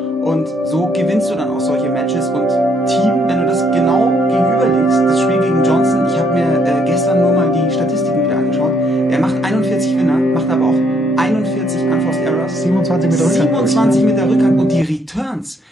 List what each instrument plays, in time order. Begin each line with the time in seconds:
Already playing: ambient pad C4 G4 D5 D#5
0.10 ambient pad F5
8.04 cello G3
8.18 ambient pad D#5
8.52 cello D#3
8.98 cello F3
9.47 cello G3
9.94 cello F3
10.40 cello D#3
11.33 cello F3
12.73 cello D#3